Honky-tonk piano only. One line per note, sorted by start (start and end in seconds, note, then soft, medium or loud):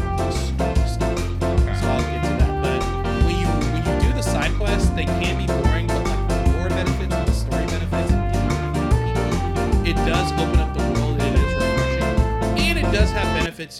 0.19 0.31 F4 medium
0.19 0.31 A4 medium
0.19 0.31 C5 medium
0.19 0.31 E5 loud
0.59 0.72 F4 loud
0.59 0.72 A4 medium
0.59 0.72 C5 medium
0.59 0.72 E5 loud
0.77 0.81 C5 soft
0.77 0.81 E5 soft
1.00 1.13 F4 medium
1.00 1.13 A4 medium
1.00 1.13 C5 medium
1.00 1.13 E5 loud
1.41 1.54 F4 medium
1.41 1.54 A4 medium
1.41 1.54 C5 medium
1.41 1.54 E5 loud
1.82 1.94 F4 medium
1.82 1.94 G4 medium
1.82 1.94 A#4 medium
1.82 1.95 D5 medium
2.23 2.35 F4 loud
2.23 2.35 G4 medium
2.23 2.35 A#4 medium
2.23 2.36 D5 loud
2.40 2.44 A#4 soft
2.40 2.44 D5 soft
2.64 2.76 F4 medium
2.64 2.76 G4 medium
2.64 2.76 A#4 medium
2.64 2.76 D5 loud
3.04 3.16 F4 medium
3.04 3.17 G4 medium
3.04 3.17 A#4 medium
3.04 3.17 D5 loud
3.44 3.57 F4 medium
3.44 3.57 G4 medium
3.44 3.58 A#4 medium
3.44 3.58 D5 medium
3.85 3.98 F4 loud
3.85 3.98 G4 medium
3.85 3.98 A#4 medium
3.85 3.98 D5 loud
4.02 4.07 A#4 soft
4.02 4.07 D5 soft
4.26 4.38 F4 medium
4.26 4.39 G4 medium
4.26 4.39 A#4 medium
4.26 4.39 D5 medium
4.67 4.79 F4 medium
4.67 4.80 G4 medium
4.67 4.80 A#4 medium
4.67 4.80 D5 loud
5.07 5.20 F4 medium
5.07 5.20 A4 medium
5.07 5.20 C5 medium
5.07 5.20 E5 medium
5.48 5.61 F4 medium
5.48 5.61 A4 loud
5.48 5.61 C5 medium
5.48 5.61 E5 loud
5.65 5.70 C5 soft
5.65 5.70 E5 soft
5.88 6.02 F4 medium
5.88 6.01 A4 medium
5.88 6.02 C5 medium
5.88 6.02 E5 loud
6.29 6.42 F4 loud
6.29 6.42 A4 medium
6.29 6.42 C5 medium
6.29 6.43 E5 loud
6.70 6.83 F4 medium
6.70 6.83 A4 medium
6.70 6.83 C5 medium
6.70 6.83 E5 medium
7.10 7.24 F4 loud
7.10 7.24 A4 medium
7.10 7.24 C5 medium
7.10 7.24 E5 loud
7.28 7.33 C5 soft
7.28 7.33 E5 soft
7.52 7.65 F4 loud
7.52 7.65 A4 medium
7.52 7.65 C5 medium
7.52 7.65 E5 loud
7.92 8.05 F4 medium
7.92 8.05 A4 medium
7.92 8.06 C5 medium
7.92 8.06 E5 loud
8.33 8.46 F4 medium
8.33 8.46 G4 medium
8.33 8.46 A#4 medium
8.33 8.47 D5 medium
8.74 8.87 F4 medium
8.74 8.87 G4 medium
8.74 8.87 A#4 medium
8.74 8.88 D5 loud
8.91 8.96 A#4 soft
8.91 8.96 D5 soft
9.15 9.28 F4 medium
9.15 9.28 G4 medium
9.15 9.28 A#4 medium
9.15 9.29 D5 loud
9.56 9.69 F4 medium
9.56 9.69 G4 medium
9.56 9.69 A#4 medium
9.56 9.69 D5 loud
9.96 10.09 F4 medium
9.96 10.09 G4 medium
9.96 10.10 A#4 medium
9.96 10.10 D5 medium
10.37 10.50 F4 loud
10.37 10.50 G4 loud
10.37 10.50 A#4 medium
10.37 10.51 D5 loud
10.54 10.59 A#4 soft
10.54 10.59 D5 soft
10.78 10.91 F4 loud
10.78 10.91 G4 medium
10.78 10.92 A#4 medium
10.78 10.92 D5 loud
11.19 11.32 F4 medium
11.19 11.32 G4 medium
11.19 11.32 A#4 medium
11.19 11.32 D5 loud
11.60 11.73 F4 medium
11.60 11.73 A4 medium
11.60 11.73 C5 medium
11.60 11.73 E5 medium
12.01 12.13 F4 medium
12.01 12.13 A4 medium
12.01 12.14 C5 loud
12.01 12.14 E5 loud
12.18 12.23 C5 soft
12.18 12.23 E5 soft
12.41 12.54 F4 medium
12.41 12.54 A4 medium
12.41 12.54 C5 medium
12.41 12.55 E5 loud
12.82 12.95 F4 medium
12.82 12.95 A4 medium
12.82 12.96 C5 medium
12.82 12.96 E5 loud
13.23 13.36 F4 medium
13.23 13.36 A4 medium
13.23 13.36 C5 medium
13.23 13.36 E5 medium